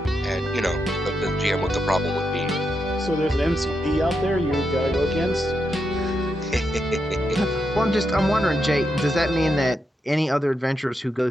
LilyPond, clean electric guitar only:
\new Staff \with { instrumentName = "Clean electric guitar" } { \time 4/4 \key g \major \tempo 4 = 74 b8 d'8 fis'8 e'8 fis'8 g'8 g'4 | b8 d'8 fis''8 e'8 fis'8 g'8 g4 | a8 d'8 fis'8 d'8 e'8 fis'8 fis'4 | }